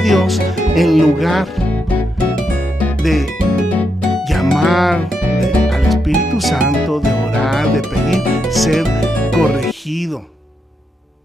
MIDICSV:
0, 0, Header, 1, 5, 480
1, 0, Start_track
1, 0, Key_signature, 3, "major"
1, 0, Tempo, 302115
1, 1087, Time_signature, 3, 2, 24, 8
1, 15437, End_track
2, 0, Start_track
2, 0, Title_t, "Steel-string acoustic guitar"
2, 0, Program_c, 0, 25
2, 0, Note_on_c, 0, 71, 94
2, 379, Note_off_c, 0, 71, 0
2, 642, Note_on_c, 0, 73, 81
2, 721, Note_off_c, 0, 73, 0
2, 914, Note_on_c, 0, 68, 77
2, 1998, Note_off_c, 0, 68, 0
2, 3502, Note_on_c, 0, 76, 74
2, 3763, Note_off_c, 0, 76, 0
2, 3780, Note_on_c, 0, 74, 79
2, 3969, Note_off_c, 0, 74, 0
2, 3969, Note_on_c, 0, 73, 76
2, 4448, Note_off_c, 0, 73, 0
2, 4747, Note_on_c, 0, 73, 77
2, 5182, Note_off_c, 0, 73, 0
2, 5207, Note_on_c, 0, 71, 75
2, 5403, Note_off_c, 0, 71, 0
2, 5414, Note_on_c, 0, 73, 84
2, 5679, Note_off_c, 0, 73, 0
2, 5691, Note_on_c, 0, 68, 66
2, 5885, Note_off_c, 0, 68, 0
2, 6408, Note_on_c, 0, 78, 86
2, 6836, Note_off_c, 0, 78, 0
2, 6899, Note_on_c, 0, 76, 78
2, 7142, Note_off_c, 0, 76, 0
2, 7166, Note_on_c, 0, 78, 97
2, 7343, Note_off_c, 0, 78, 0
2, 7379, Note_on_c, 0, 73, 69
2, 7623, Note_off_c, 0, 73, 0
2, 8129, Note_on_c, 0, 74, 86
2, 8554, Note_off_c, 0, 74, 0
2, 8622, Note_on_c, 0, 73, 78
2, 8791, Note_off_c, 0, 73, 0
2, 8813, Note_on_c, 0, 74, 82
2, 9059, Note_off_c, 0, 74, 0
2, 9083, Note_on_c, 0, 71, 62
2, 9262, Note_off_c, 0, 71, 0
2, 9759, Note_on_c, 0, 80, 98
2, 10191, Note_off_c, 0, 80, 0
2, 10229, Note_on_c, 0, 78, 83
2, 10487, Note_off_c, 0, 78, 0
2, 10496, Note_on_c, 0, 80, 104
2, 10688, Note_off_c, 0, 80, 0
2, 10703, Note_on_c, 0, 76, 75
2, 10865, Note_off_c, 0, 76, 0
2, 11197, Note_on_c, 0, 76, 82
2, 11887, Note_off_c, 0, 76, 0
2, 11958, Note_on_c, 0, 74, 83
2, 12157, Note_off_c, 0, 74, 0
2, 12157, Note_on_c, 0, 73, 74
2, 12412, Note_off_c, 0, 73, 0
2, 12450, Note_on_c, 0, 74, 87
2, 12656, Note_off_c, 0, 74, 0
2, 12656, Note_on_c, 0, 76, 101
2, 12901, Note_off_c, 0, 76, 0
2, 12916, Note_on_c, 0, 74, 99
2, 13128, Note_off_c, 0, 74, 0
2, 13128, Note_on_c, 0, 73, 84
2, 13377, Note_off_c, 0, 73, 0
2, 13408, Note_on_c, 0, 71, 92
2, 13585, Note_off_c, 0, 71, 0
2, 13594, Note_on_c, 0, 73, 75
2, 13851, Note_off_c, 0, 73, 0
2, 13867, Note_on_c, 0, 74, 98
2, 14054, Note_off_c, 0, 74, 0
2, 14065, Note_on_c, 0, 76, 95
2, 14326, Note_off_c, 0, 76, 0
2, 14340, Note_on_c, 0, 74, 83
2, 14535, Note_off_c, 0, 74, 0
2, 14535, Note_on_c, 0, 73, 77
2, 14801, Note_off_c, 0, 73, 0
2, 14815, Note_on_c, 0, 71, 82
2, 15030, Note_off_c, 0, 71, 0
2, 15030, Note_on_c, 0, 73, 76
2, 15285, Note_off_c, 0, 73, 0
2, 15292, Note_on_c, 0, 71, 84
2, 15437, Note_off_c, 0, 71, 0
2, 15437, End_track
3, 0, Start_track
3, 0, Title_t, "Steel-string acoustic guitar"
3, 0, Program_c, 1, 25
3, 102, Note_on_c, 1, 54, 89
3, 111, Note_on_c, 1, 64, 85
3, 127, Note_on_c, 1, 69, 89
3, 278, Note_off_c, 1, 54, 0
3, 283, Note_off_c, 1, 64, 0
3, 291, Note_off_c, 1, 69, 0
3, 594, Note_on_c, 1, 54, 86
3, 615, Note_on_c, 1, 64, 91
3, 621, Note_on_c, 1, 69, 78
3, 764, Note_off_c, 1, 54, 0
3, 775, Note_off_c, 1, 64, 0
3, 778, Note_off_c, 1, 69, 0
3, 1123, Note_on_c, 1, 71, 77
3, 1406, Note_off_c, 1, 71, 0
3, 1577, Note_on_c, 1, 71, 89
3, 1736, Note_off_c, 1, 71, 0
3, 2064, Note_on_c, 1, 71, 76
3, 2220, Note_off_c, 1, 71, 0
3, 8318, Note_on_c, 1, 71, 74
3, 8604, Note_off_c, 1, 71, 0
3, 8809, Note_on_c, 1, 71, 86
3, 8953, Note_off_c, 1, 71, 0
3, 9293, Note_on_c, 1, 71, 96
3, 9435, Note_off_c, 1, 71, 0
3, 9795, Note_on_c, 1, 71, 75
3, 10063, Note_off_c, 1, 71, 0
3, 10254, Note_on_c, 1, 71, 91
3, 10396, Note_off_c, 1, 71, 0
3, 10730, Note_on_c, 1, 71, 93
3, 10873, Note_off_c, 1, 71, 0
3, 11195, Note_on_c, 1, 69, 78
3, 11483, Note_off_c, 1, 69, 0
3, 11654, Note_on_c, 1, 69, 86
3, 11815, Note_off_c, 1, 69, 0
3, 12157, Note_on_c, 1, 69, 87
3, 12307, Note_off_c, 1, 69, 0
3, 12646, Note_on_c, 1, 69, 82
3, 12929, Note_off_c, 1, 69, 0
3, 13143, Note_on_c, 1, 69, 99
3, 13280, Note_off_c, 1, 69, 0
3, 13623, Note_on_c, 1, 69, 97
3, 13760, Note_off_c, 1, 69, 0
3, 15437, End_track
4, 0, Start_track
4, 0, Title_t, "Steel-string acoustic guitar"
4, 0, Program_c, 2, 25
4, 128, Note_on_c, 2, 49, 96
4, 138, Note_on_c, 2, 52, 98
4, 145, Note_on_c, 2, 61, 96
4, 145, Note_on_c, 2, 66, 101
4, 147, Note_on_c, 2, 57, 94
4, 292, Note_off_c, 2, 49, 0
4, 296, Note_off_c, 2, 52, 0
4, 300, Note_off_c, 2, 61, 0
4, 300, Note_off_c, 2, 66, 0
4, 301, Note_off_c, 2, 57, 0
4, 409, Note_on_c, 2, 66, 54
4, 416, Note_on_c, 2, 61, 54
4, 426, Note_on_c, 2, 57, 46
4, 576, Note_off_c, 2, 57, 0
4, 580, Note_off_c, 2, 66, 0
4, 585, Note_off_c, 2, 61, 0
4, 589, Note_on_c, 2, 52, 81
4, 595, Note_on_c, 2, 49, 75
4, 595, Note_on_c, 2, 57, 76
4, 599, Note_on_c, 2, 66, 92
4, 604, Note_on_c, 2, 61, 84
4, 762, Note_off_c, 2, 52, 0
4, 765, Note_off_c, 2, 49, 0
4, 765, Note_off_c, 2, 57, 0
4, 767, Note_off_c, 2, 66, 0
4, 770, Note_off_c, 2, 61, 0
4, 890, Note_on_c, 2, 66, 57
4, 899, Note_on_c, 2, 61, 49
4, 903, Note_on_c, 2, 57, 51
4, 1082, Note_off_c, 2, 66, 0
4, 1085, Note_off_c, 2, 57, 0
4, 1085, Note_off_c, 2, 61, 0
4, 1086, Note_on_c, 2, 52, 75
4, 1091, Note_on_c, 2, 59, 71
4, 1092, Note_on_c, 2, 62, 71
4, 1102, Note_on_c, 2, 68, 81
4, 1387, Note_off_c, 2, 52, 0
4, 1390, Note_off_c, 2, 59, 0
4, 1391, Note_off_c, 2, 62, 0
4, 1395, Note_off_c, 2, 68, 0
4, 1569, Note_on_c, 2, 59, 79
4, 1573, Note_on_c, 2, 52, 93
4, 1573, Note_on_c, 2, 62, 95
4, 1583, Note_on_c, 2, 68, 97
4, 1732, Note_off_c, 2, 59, 0
4, 1734, Note_off_c, 2, 52, 0
4, 1734, Note_off_c, 2, 62, 0
4, 1739, Note_off_c, 2, 68, 0
4, 1836, Note_on_c, 2, 68, 51
4, 1851, Note_on_c, 2, 62, 50
4, 1869, Note_on_c, 2, 59, 47
4, 2035, Note_off_c, 2, 68, 0
4, 2039, Note_off_c, 2, 59, 0
4, 2042, Note_off_c, 2, 62, 0
4, 2057, Note_on_c, 2, 52, 82
4, 2058, Note_on_c, 2, 59, 82
4, 2064, Note_on_c, 2, 62, 92
4, 2067, Note_on_c, 2, 68, 88
4, 2216, Note_off_c, 2, 52, 0
4, 2216, Note_off_c, 2, 59, 0
4, 2219, Note_off_c, 2, 62, 0
4, 2221, Note_off_c, 2, 68, 0
4, 2328, Note_on_c, 2, 68, 57
4, 2336, Note_on_c, 2, 62, 52
4, 2355, Note_on_c, 2, 59, 48
4, 2521, Note_off_c, 2, 68, 0
4, 2525, Note_off_c, 2, 62, 0
4, 2534, Note_off_c, 2, 59, 0
4, 2543, Note_on_c, 2, 49, 61
4, 2546, Note_on_c, 2, 61, 67
4, 2549, Note_on_c, 2, 52, 61
4, 2549, Note_on_c, 2, 57, 70
4, 2555, Note_on_c, 2, 66, 73
4, 2836, Note_off_c, 2, 49, 0
4, 2837, Note_off_c, 2, 61, 0
4, 2839, Note_off_c, 2, 52, 0
4, 2839, Note_off_c, 2, 57, 0
4, 2842, Note_off_c, 2, 66, 0
4, 3010, Note_on_c, 2, 49, 88
4, 3019, Note_on_c, 2, 52, 77
4, 3020, Note_on_c, 2, 57, 82
4, 3026, Note_on_c, 2, 61, 82
4, 3026, Note_on_c, 2, 66, 93
4, 3173, Note_off_c, 2, 49, 0
4, 3177, Note_off_c, 2, 52, 0
4, 3177, Note_off_c, 2, 57, 0
4, 3180, Note_off_c, 2, 61, 0
4, 3181, Note_off_c, 2, 66, 0
4, 3493, Note_on_c, 2, 49, 80
4, 3493, Note_on_c, 2, 52, 82
4, 3497, Note_on_c, 2, 61, 77
4, 3504, Note_on_c, 2, 57, 77
4, 3511, Note_on_c, 2, 66, 100
4, 3654, Note_off_c, 2, 49, 0
4, 3654, Note_off_c, 2, 52, 0
4, 3656, Note_off_c, 2, 61, 0
4, 3660, Note_off_c, 2, 57, 0
4, 3663, Note_off_c, 2, 66, 0
4, 3970, Note_on_c, 2, 49, 62
4, 3971, Note_on_c, 2, 59, 72
4, 3975, Note_on_c, 2, 56, 60
4, 3976, Note_on_c, 2, 65, 71
4, 3976, Note_on_c, 2, 68, 62
4, 4270, Note_off_c, 2, 49, 0
4, 4270, Note_off_c, 2, 59, 0
4, 4272, Note_off_c, 2, 56, 0
4, 4273, Note_off_c, 2, 65, 0
4, 4273, Note_off_c, 2, 68, 0
4, 4450, Note_on_c, 2, 49, 84
4, 4451, Note_on_c, 2, 56, 93
4, 4452, Note_on_c, 2, 65, 91
4, 4454, Note_on_c, 2, 59, 83
4, 4460, Note_on_c, 2, 68, 104
4, 4613, Note_off_c, 2, 49, 0
4, 4613, Note_off_c, 2, 56, 0
4, 4614, Note_off_c, 2, 65, 0
4, 4615, Note_off_c, 2, 59, 0
4, 4618, Note_off_c, 2, 68, 0
4, 4933, Note_on_c, 2, 49, 82
4, 4944, Note_on_c, 2, 56, 77
4, 4946, Note_on_c, 2, 59, 80
4, 4954, Note_on_c, 2, 65, 87
4, 4955, Note_on_c, 2, 68, 85
4, 5094, Note_off_c, 2, 49, 0
4, 5100, Note_off_c, 2, 56, 0
4, 5101, Note_off_c, 2, 59, 0
4, 5105, Note_off_c, 2, 65, 0
4, 5105, Note_off_c, 2, 68, 0
4, 5434, Note_on_c, 2, 49, 72
4, 5439, Note_on_c, 2, 57, 66
4, 5440, Note_on_c, 2, 66, 62
4, 5442, Note_on_c, 2, 52, 71
4, 5444, Note_on_c, 2, 61, 75
4, 5722, Note_off_c, 2, 49, 0
4, 5724, Note_off_c, 2, 57, 0
4, 5725, Note_off_c, 2, 66, 0
4, 5726, Note_off_c, 2, 52, 0
4, 5727, Note_off_c, 2, 61, 0
4, 5893, Note_on_c, 2, 49, 94
4, 5895, Note_on_c, 2, 57, 93
4, 5897, Note_on_c, 2, 52, 83
4, 5901, Note_on_c, 2, 66, 101
4, 5905, Note_on_c, 2, 61, 94
4, 6054, Note_off_c, 2, 49, 0
4, 6055, Note_off_c, 2, 57, 0
4, 6057, Note_off_c, 2, 52, 0
4, 6058, Note_off_c, 2, 66, 0
4, 6060, Note_off_c, 2, 61, 0
4, 6383, Note_on_c, 2, 49, 81
4, 6389, Note_on_c, 2, 52, 84
4, 6394, Note_on_c, 2, 57, 87
4, 6394, Note_on_c, 2, 61, 83
4, 6397, Note_on_c, 2, 66, 94
4, 6539, Note_off_c, 2, 49, 0
4, 6542, Note_off_c, 2, 52, 0
4, 6545, Note_off_c, 2, 57, 0
4, 6545, Note_off_c, 2, 61, 0
4, 6546, Note_off_c, 2, 66, 0
4, 6843, Note_on_c, 2, 49, 70
4, 6852, Note_on_c, 2, 58, 67
4, 6853, Note_on_c, 2, 52, 67
4, 6857, Note_on_c, 2, 66, 74
4, 6868, Note_on_c, 2, 61, 68
4, 7147, Note_off_c, 2, 49, 0
4, 7151, Note_off_c, 2, 58, 0
4, 7152, Note_off_c, 2, 52, 0
4, 7153, Note_off_c, 2, 66, 0
4, 7159, Note_off_c, 2, 61, 0
4, 7333, Note_on_c, 2, 49, 85
4, 7336, Note_on_c, 2, 58, 94
4, 7337, Note_on_c, 2, 52, 90
4, 7343, Note_on_c, 2, 61, 105
4, 7345, Note_on_c, 2, 66, 99
4, 7494, Note_off_c, 2, 49, 0
4, 7496, Note_off_c, 2, 58, 0
4, 7497, Note_off_c, 2, 52, 0
4, 7499, Note_off_c, 2, 61, 0
4, 7500, Note_off_c, 2, 66, 0
4, 7810, Note_on_c, 2, 49, 83
4, 7813, Note_on_c, 2, 52, 88
4, 7814, Note_on_c, 2, 58, 81
4, 7824, Note_on_c, 2, 66, 91
4, 7825, Note_on_c, 2, 61, 92
4, 7973, Note_off_c, 2, 49, 0
4, 7975, Note_off_c, 2, 52, 0
4, 7975, Note_off_c, 2, 58, 0
4, 7980, Note_off_c, 2, 66, 0
4, 7981, Note_off_c, 2, 61, 0
4, 8294, Note_on_c, 2, 54, 69
4, 8295, Note_on_c, 2, 47, 65
4, 8304, Note_on_c, 2, 57, 70
4, 8304, Note_on_c, 2, 62, 69
4, 8307, Note_on_c, 2, 66, 78
4, 8592, Note_off_c, 2, 54, 0
4, 8593, Note_off_c, 2, 47, 0
4, 8597, Note_off_c, 2, 57, 0
4, 8597, Note_off_c, 2, 62, 0
4, 8599, Note_off_c, 2, 66, 0
4, 8790, Note_on_c, 2, 47, 80
4, 8794, Note_on_c, 2, 57, 100
4, 8800, Note_on_c, 2, 54, 90
4, 8802, Note_on_c, 2, 62, 87
4, 8810, Note_on_c, 2, 66, 103
4, 8943, Note_off_c, 2, 47, 0
4, 8945, Note_off_c, 2, 57, 0
4, 8948, Note_off_c, 2, 54, 0
4, 8949, Note_off_c, 2, 62, 0
4, 8953, Note_off_c, 2, 66, 0
4, 9273, Note_on_c, 2, 47, 85
4, 9279, Note_on_c, 2, 57, 81
4, 9280, Note_on_c, 2, 54, 81
4, 9283, Note_on_c, 2, 66, 94
4, 9287, Note_on_c, 2, 62, 81
4, 9425, Note_off_c, 2, 47, 0
4, 9428, Note_off_c, 2, 54, 0
4, 9428, Note_off_c, 2, 57, 0
4, 9430, Note_off_c, 2, 66, 0
4, 9432, Note_off_c, 2, 62, 0
4, 9753, Note_on_c, 2, 52, 70
4, 9753, Note_on_c, 2, 59, 70
4, 9755, Note_on_c, 2, 62, 70
4, 9764, Note_on_c, 2, 68, 72
4, 10042, Note_off_c, 2, 52, 0
4, 10042, Note_off_c, 2, 59, 0
4, 10043, Note_off_c, 2, 62, 0
4, 10047, Note_off_c, 2, 68, 0
4, 10209, Note_on_c, 2, 52, 91
4, 10221, Note_on_c, 2, 59, 95
4, 10226, Note_on_c, 2, 62, 102
4, 10228, Note_on_c, 2, 68, 92
4, 10373, Note_off_c, 2, 52, 0
4, 10379, Note_off_c, 2, 59, 0
4, 10381, Note_off_c, 2, 62, 0
4, 10382, Note_off_c, 2, 68, 0
4, 10706, Note_on_c, 2, 52, 92
4, 10711, Note_on_c, 2, 59, 81
4, 10715, Note_on_c, 2, 62, 102
4, 10715, Note_on_c, 2, 68, 91
4, 10861, Note_off_c, 2, 52, 0
4, 10864, Note_off_c, 2, 59, 0
4, 10866, Note_off_c, 2, 62, 0
4, 10866, Note_off_c, 2, 68, 0
4, 11189, Note_on_c, 2, 49, 74
4, 11192, Note_on_c, 2, 61, 75
4, 11193, Note_on_c, 2, 52, 67
4, 11197, Note_on_c, 2, 57, 76
4, 11207, Note_on_c, 2, 66, 81
4, 11480, Note_off_c, 2, 49, 0
4, 11481, Note_off_c, 2, 61, 0
4, 11482, Note_off_c, 2, 52, 0
4, 11484, Note_off_c, 2, 57, 0
4, 11489, Note_off_c, 2, 66, 0
4, 11664, Note_on_c, 2, 49, 101
4, 11667, Note_on_c, 2, 52, 87
4, 11667, Note_on_c, 2, 57, 94
4, 11676, Note_on_c, 2, 66, 105
4, 11680, Note_on_c, 2, 61, 102
4, 11821, Note_off_c, 2, 49, 0
4, 11822, Note_off_c, 2, 52, 0
4, 11822, Note_off_c, 2, 57, 0
4, 11827, Note_off_c, 2, 66, 0
4, 11828, Note_off_c, 2, 61, 0
4, 12141, Note_on_c, 2, 49, 82
4, 12145, Note_on_c, 2, 52, 90
4, 12150, Note_on_c, 2, 57, 90
4, 12154, Note_on_c, 2, 66, 92
4, 12158, Note_on_c, 2, 61, 86
4, 12299, Note_off_c, 2, 49, 0
4, 12301, Note_off_c, 2, 52, 0
4, 12304, Note_off_c, 2, 57, 0
4, 12306, Note_off_c, 2, 66, 0
4, 12307, Note_off_c, 2, 61, 0
4, 12612, Note_on_c, 2, 49, 70
4, 12623, Note_on_c, 2, 61, 82
4, 12625, Note_on_c, 2, 52, 75
4, 12625, Note_on_c, 2, 57, 73
4, 12633, Note_on_c, 2, 66, 71
4, 12912, Note_off_c, 2, 49, 0
4, 12917, Note_off_c, 2, 61, 0
4, 12918, Note_off_c, 2, 57, 0
4, 12919, Note_off_c, 2, 52, 0
4, 12922, Note_off_c, 2, 66, 0
4, 13105, Note_on_c, 2, 49, 94
4, 13107, Note_on_c, 2, 52, 94
4, 13113, Note_on_c, 2, 57, 100
4, 13113, Note_on_c, 2, 61, 100
4, 13118, Note_on_c, 2, 66, 97
4, 13261, Note_off_c, 2, 49, 0
4, 13262, Note_off_c, 2, 52, 0
4, 13265, Note_off_c, 2, 57, 0
4, 13265, Note_off_c, 2, 61, 0
4, 13268, Note_off_c, 2, 66, 0
4, 13577, Note_on_c, 2, 49, 89
4, 13578, Note_on_c, 2, 57, 99
4, 13579, Note_on_c, 2, 52, 89
4, 13586, Note_on_c, 2, 61, 102
4, 13587, Note_on_c, 2, 66, 96
4, 13737, Note_off_c, 2, 49, 0
4, 13738, Note_off_c, 2, 57, 0
4, 13739, Note_off_c, 2, 52, 0
4, 13742, Note_off_c, 2, 61, 0
4, 13742, Note_off_c, 2, 66, 0
4, 14081, Note_on_c, 2, 49, 56
4, 14085, Note_on_c, 2, 57, 69
4, 14086, Note_on_c, 2, 61, 64
4, 14089, Note_on_c, 2, 52, 67
4, 14091, Note_on_c, 2, 66, 68
4, 14367, Note_off_c, 2, 49, 0
4, 14369, Note_off_c, 2, 57, 0
4, 14369, Note_off_c, 2, 61, 0
4, 14371, Note_off_c, 2, 52, 0
4, 14372, Note_off_c, 2, 66, 0
4, 14542, Note_on_c, 2, 49, 79
4, 14548, Note_on_c, 2, 52, 88
4, 14555, Note_on_c, 2, 57, 93
4, 14555, Note_on_c, 2, 66, 86
4, 14557, Note_on_c, 2, 61, 91
4, 14700, Note_off_c, 2, 49, 0
4, 14703, Note_off_c, 2, 52, 0
4, 14707, Note_off_c, 2, 57, 0
4, 14707, Note_off_c, 2, 66, 0
4, 14708, Note_off_c, 2, 61, 0
4, 14809, Note_on_c, 2, 66, 57
4, 14828, Note_on_c, 2, 61, 50
4, 14833, Note_on_c, 2, 57, 47
4, 15003, Note_off_c, 2, 66, 0
4, 15010, Note_off_c, 2, 57, 0
4, 15013, Note_off_c, 2, 61, 0
4, 15026, Note_on_c, 2, 52, 88
4, 15029, Note_on_c, 2, 57, 81
4, 15031, Note_on_c, 2, 49, 84
4, 15039, Note_on_c, 2, 61, 89
4, 15045, Note_on_c, 2, 66, 92
4, 15182, Note_off_c, 2, 52, 0
4, 15184, Note_off_c, 2, 57, 0
4, 15185, Note_off_c, 2, 49, 0
4, 15189, Note_off_c, 2, 61, 0
4, 15192, Note_off_c, 2, 66, 0
4, 15295, Note_on_c, 2, 66, 61
4, 15310, Note_on_c, 2, 61, 55
4, 15319, Note_on_c, 2, 57, 50
4, 15437, Note_off_c, 2, 57, 0
4, 15437, Note_off_c, 2, 61, 0
4, 15437, Note_off_c, 2, 66, 0
4, 15437, End_track
5, 0, Start_track
5, 0, Title_t, "Upright bass"
5, 0, Program_c, 3, 32
5, 0, Note_on_c, 3, 42, 86
5, 792, Note_off_c, 3, 42, 0
5, 1058, Note_on_c, 3, 40, 89
5, 2221, Note_off_c, 3, 40, 0
5, 2496, Note_on_c, 3, 33, 85
5, 2892, Note_off_c, 3, 33, 0
5, 2974, Note_on_c, 3, 33, 77
5, 3396, Note_off_c, 3, 33, 0
5, 3455, Note_on_c, 3, 35, 81
5, 3877, Note_off_c, 3, 35, 0
5, 3935, Note_on_c, 3, 37, 82
5, 5100, Note_off_c, 3, 37, 0
5, 5395, Note_on_c, 3, 42, 89
5, 6552, Note_off_c, 3, 42, 0
5, 6844, Note_on_c, 3, 42, 88
5, 7998, Note_off_c, 3, 42, 0
5, 8283, Note_on_c, 3, 35, 86
5, 8669, Note_off_c, 3, 35, 0
5, 8777, Note_on_c, 3, 37, 78
5, 9181, Note_off_c, 3, 37, 0
5, 9241, Note_on_c, 3, 38, 84
5, 9652, Note_off_c, 3, 38, 0
5, 9724, Note_on_c, 3, 40, 89
5, 10878, Note_off_c, 3, 40, 0
5, 11166, Note_on_c, 3, 33, 88
5, 12319, Note_off_c, 3, 33, 0
5, 12627, Note_on_c, 3, 28, 86
5, 13772, Note_off_c, 3, 28, 0
5, 14053, Note_on_c, 3, 33, 89
5, 15205, Note_off_c, 3, 33, 0
5, 15437, End_track
0, 0, End_of_file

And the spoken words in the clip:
Dios, en lugar de llamar al Espíritu Santo, de orar, de pedir ser corregido